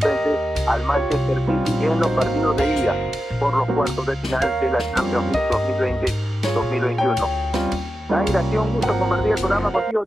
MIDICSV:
0, 0, Header, 1, 5, 480
1, 0, Start_track
1, 0, Tempo, 550459
1, 14, Time_signature, 4, 2, 24, 8
1, 8642, End_track
2, 0, Start_track
2, 0, Title_t, "Grand piano"
2, 0, Program_c, 0, 0
2, 21, Note_on_c, 0, 75, 103
2, 35, Note_on_c, 0, 67, 73
2, 38, Note_on_c, 0, 70, 76
2, 782, Note_off_c, 0, 75, 0
2, 820, Note_on_c, 0, 73, 89
2, 830, Note_off_c, 0, 67, 0
2, 839, Note_on_c, 0, 65, 62
2, 843, Note_on_c, 0, 67, 63
2, 949, Note_off_c, 0, 70, 0
2, 1283, Note_on_c, 0, 55, 69
2, 1286, Note_off_c, 0, 65, 0
2, 1292, Note_on_c, 0, 60, 63
2, 1292, Note_on_c, 0, 61, 56
2, 1299, Note_on_c, 0, 65, 78
2, 1420, Note_off_c, 0, 73, 0
2, 1752, Note_off_c, 0, 67, 0
2, 1782, Note_on_c, 0, 72, 78
2, 1794, Note_on_c, 0, 63, 65
2, 1797, Note_on_c, 0, 66, 60
2, 1895, Note_off_c, 0, 55, 0
2, 1899, Note_off_c, 0, 60, 0
2, 1899, Note_off_c, 0, 61, 0
2, 1902, Note_off_c, 0, 65, 0
2, 1924, Note_on_c, 0, 54, 61
2, 1928, Note_on_c, 0, 58, 59
2, 1934, Note_on_c, 0, 60, 58
2, 1937, Note_on_c, 0, 77, 73
2, 2224, Note_off_c, 0, 72, 0
2, 2249, Note_off_c, 0, 77, 0
2, 2262, Note_on_c, 0, 77, 107
2, 2274, Note_on_c, 0, 70, 74
2, 2274, Note_on_c, 0, 72, 81
2, 2664, Note_off_c, 0, 54, 0
2, 2666, Note_off_c, 0, 58, 0
2, 2669, Note_off_c, 0, 60, 0
2, 2708, Note_off_c, 0, 63, 0
2, 2709, Note_off_c, 0, 66, 0
2, 3210, Note_on_c, 0, 54, 63
2, 3213, Note_on_c, 0, 58, 62
2, 3220, Note_on_c, 0, 60, 62
2, 3225, Note_on_c, 0, 66, 68
2, 3354, Note_off_c, 0, 54, 0
2, 3355, Note_off_c, 0, 58, 0
2, 3359, Note_off_c, 0, 60, 0
2, 3361, Note_off_c, 0, 66, 0
2, 3662, Note_off_c, 0, 77, 0
2, 3668, Note_off_c, 0, 72, 0
2, 3669, Note_off_c, 0, 70, 0
2, 3851, Note_on_c, 0, 77, 107
2, 3865, Note_on_c, 0, 73, 71
2, 3868, Note_on_c, 0, 70, 69
2, 4327, Note_on_c, 0, 55, 61
2, 4331, Note_on_c, 0, 60, 57
2, 4336, Note_on_c, 0, 61, 55
2, 4344, Note_on_c, 0, 65, 68
2, 4619, Note_off_c, 0, 55, 0
2, 4621, Note_off_c, 0, 60, 0
2, 4623, Note_off_c, 0, 61, 0
2, 4627, Note_off_c, 0, 65, 0
2, 4658, Note_on_c, 0, 75, 106
2, 4664, Note_off_c, 0, 70, 0
2, 4677, Note_off_c, 0, 77, 0
2, 4677, Note_on_c, 0, 70, 64
2, 4678, Note_on_c, 0, 67, 66
2, 4784, Note_off_c, 0, 73, 0
2, 5260, Note_off_c, 0, 75, 0
2, 5591, Note_off_c, 0, 70, 0
2, 5592, Note_off_c, 0, 67, 0
2, 5617, Note_on_c, 0, 73, 85
2, 5637, Note_on_c, 0, 68, 61
2, 5642, Note_on_c, 0, 65, 64
2, 6063, Note_off_c, 0, 73, 0
2, 6089, Note_on_c, 0, 79, 105
2, 6109, Note_on_c, 0, 73, 79
2, 6552, Note_off_c, 0, 68, 0
2, 6554, Note_off_c, 0, 65, 0
2, 6570, Note_on_c, 0, 55, 76
2, 6572, Note_on_c, 0, 60, 65
2, 6578, Note_on_c, 0, 61, 63
2, 6582, Note_on_c, 0, 65, 81
2, 6716, Note_off_c, 0, 55, 0
2, 6717, Note_off_c, 0, 60, 0
2, 6720, Note_off_c, 0, 61, 0
2, 6722, Note_off_c, 0, 65, 0
2, 7056, Note_on_c, 0, 55, 66
2, 7062, Note_on_c, 0, 58, 57
2, 7065, Note_on_c, 0, 61, 57
2, 7070, Note_on_c, 0, 65, 68
2, 7498, Note_off_c, 0, 79, 0
2, 7509, Note_off_c, 0, 73, 0
2, 7664, Note_off_c, 0, 55, 0
2, 7667, Note_off_c, 0, 58, 0
2, 7668, Note_off_c, 0, 61, 0
2, 7670, Note_off_c, 0, 65, 0
2, 7684, Note_on_c, 0, 54, 62
2, 7690, Note_on_c, 0, 58, 57
2, 7696, Note_on_c, 0, 60, 56
2, 7700, Note_on_c, 0, 53, 69
2, 7702, Note_on_c, 0, 78, 97
2, 7720, Note_on_c, 0, 70, 72
2, 7724, Note_on_c, 0, 72, 72
2, 8427, Note_off_c, 0, 54, 0
2, 8430, Note_off_c, 0, 58, 0
2, 8433, Note_off_c, 0, 60, 0
2, 8435, Note_off_c, 0, 53, 0
2, 8494, Note_on_c, 0, 77, 87
2, 8500, Note_off_c, 0, 70, 0
2, 8500, Note_off_c, 0, 72, 0
2, 8513, Note_on_c, 0, 70, 66
2, 8513, Note_on_c, 0, 72, 67
2, 8524, Note_off_c, 0, 78, 0
2, 8642, Note_off_c, 0, 70, 0
2, 8642, Note_off_c, 0, 72, 0
2, 8642, Note_off_c, 0, 77, 0
2, 8642, End_track
3, 0, Start_track
3, 0, Title_t, "Upright bass"
3, 0, Program_c, 1, 32
3, 2, Note_on_c, 1, 39, 81
3, 473, Note_off_c, 1, 39, 0
3, 478, Note_on_c, 1, 37, 83
3, 950, Note_off_c, 1, 37, 0
3, 961, Note_on_c, 1, 36, 83
3, 1431, Note_off_c, 1, 36, 0
3, 1439, Note_on_c, 1, 34, 91
3, 1910, Note_off_c, 1, 34, 0
3, 1923, Note_on_c, 1, 32, 83
3, 2392, Note_off_c, 1, 32, 0
3, 2403, Note_on_c, 1, 30, 82
3, 2705, Note_off_c, 1, 30, 0
3, 2879, Note_on_c, 1, 34, 87
3, 3350, Note_off_c, 1, 34, 0
3, 3360, Note_on_c, 1, 37, 86
3, 3831, Note_off_c, 1, 37, 0
3, 3838, Note_on_c, 1, 39, 78
3, 4310, Note_off_c, 1, 39, 0
3, 4320, Note_on_c, 1, 41, 91
3, 4625, Note_off_c, 1, 41, 0
3, 4807, Note_on_c, 1, 43, 83
3, 5276, Note_off_c, 1, 43, 0
3, 5289, Note_on_c, 1, 44, 88
3, 5757, Note_off_c, 1, 44, 0
3, 5766, Note_on_c, 1, 46, 80
3, 6236, Note_off_c, 1, 46, 0
3, 6248, Note_on_c, 1, 38, 89
3, 6717, Note_off_c, 1, 38, 0
3, 6726, Note_on_c, 1, 39, 83
3, 7196, Note_off_c, 1, 39, 0
3, 7204, Note_on_c, 1, 36, 84
3, 7675, Note_off_c, 1, 36, 0
3, 7681, Note_on_c, 1, 32, 81
3, 8154, Note_off_c, 1, 32, 0
3, 8161, Note_on_c, 1, 30, 84
3, 8467, Note_off_c, 1, 30, 0
3, 8642, End_track
4, 0, Start_track
4, 0, Title_t, "Muted upright bass strokes"
4, 2720, Note_on_c, 9, 29, 41
4, 2808, Note_off_c, 9, 29, 0
4, 4650, Note_on_c, 9, 29, 41
4, 4738, Note_off_c, 9, 29, 0
4, 8491, Note_on_c, 9, 29, 42
4, 8578, Note_off_c, 9, 29, 0
4, 8642, End_track
5, 0, Start_track
5, 0, Title_t, "Drums"
5, 10, Note_on_c, 9, 51, 62
5, 97, Note_off_c, 9, 51, 0
5, 490, Note_on_c, 9, 44, 57
5, 490, Note_on_c, 9, 51, 73
5, 577, Note_off_c, 9, 44, 0
5, 577, Note_off_c, 9, 51, 0
5, 971, Note_on_c, 9, 51, 55
5, 1059, Note_off_c, 9, 51, 0
5, 1450, Note_on_c, 9, 44, 54
5, 1450, Note_on_c, 9, 51, 70
5, 1537, Note_off_c, 9, 44, 0
5, 1537, Note_off_c, 9, 51, 0
5, 1772, Note_on_c, 9, 51, 52
5, 1859, Note_off_c, 9, 51, 0
5, 1930, Note_on_c, 9, 51, 62
5, 2017, Note_off_c, 9, 51, 0
5, 2250, Note_on_c, 9, 36, 84
5, 2250, Note_on_c, 9, 49, 77
5, 2337, Note_off_c, 9, 36, 0
5, 2337, Note_off_c, 9, 49, 0
5, 2407, Note_on_c, 9, 44, 60
5, 2495, Note_off_c, 9, 44, 0
5, 2730, Note_on_c, 9, 51, 66
5, 2817, Note_off_c, 9, 51, 0
5, 3370, Note_on_c, 9, 44, 51
5, 3370, Note_on_c, 9, 51, 71
5, 3457, Note_off_c, 9, 44, 0
5, 3457, Note_off_c, 9, 51, 0
5, 3694, Note_on_c, 9, 38, 48
5, 3781, Note_off_c, 9, 38, 0
5, 3852, Note_on_c, 9, 51, 55
5, 3939, Note_off_c, 9, 51, 0
5, 4176, Note_on_c, 9, 38, 40
5, 4263, Note_off_c, 9, 38, 0
5, 4334, Note_on_c, 9, 44, 49
5, 4334, Note_on_c, 9, 51, 75
5, 4421, Note_off_c, 9, 44, 0
5, 4421, Note_off_c, 9, 51, 0
5, 4652, Note_on_c, 9, 51, 44
5, 4653, Note_on_c, 9, 36, 55
5, 4739, Note_off_c, 9, 51, 0
5, 4741, Note_off_c, 9, 36, 0
5, 4815, Note_on_c, 9, 51, 54
5, 4902, Note_off_c, 9, 51, 0
5, 5135, Note_on_c, 9, 36, 50
5, 5222, Note_off_c, 9, 36, 0
5, 5292, Note_on_c, 9, 44, 64
5, 5292, Note_on_c, 9, 51, 66
5, 5380, Note_off_c, 9, 44, 0
5, 5380, Note_off_c, 9, 51, 0
5, 5608, Note_on_c, 9, 51, 64
5, 5609, Note_on_c, 9, 38, 83
5, 5695, Note_off_c, 9, 51, 0
5, 5697, Note_off_c, 9, 38, 0
5, 6250, Note_on_c, 9, 44, 57
5, 6250, Note_on_c, 9, 51, 74
5, 6337, Note_off_c, 9, 44, 0
5, 6337, Note_off_c, 9, 51, 0
5, 6573, Note_on_c, 9, 51, 44
5, 6574, Note_on_c, 9, 38, 53
5, 6660, Note_off_c, 9, 51, 0
5, 6662, Note_off_c, 9, 38, 0
5, 6729, Note_on_c, 9, 51, 60
5, 6816, Note_off_c, 9, 51, 0
5, 7209, Note_on_c, 9, 44, 50
5, 7209, Note_on_c, 9, 51, 75
5, 7296, Note_off_c, 9, 44, 0
5, 7296, Note_off_c, 9, 51, 0
5, 7693, Note_on_c, 9, 51, 64
5, 7781, Note_off_c, 9, 51, 0
5, 8015, Note_on_c, 9, 36, 44
5, 8102, Note_off_c, 9, 36, 0
5, 8170, Note_on_c, 9, 44, 68
5, 8170, Note_on_c, 9, 51, 64
5, 8257, Note_off_c, 9, 44, 0
5, 8257, Note_off_c, 9, 51, 0
5, 8642, End_track
0, 0, End_of_file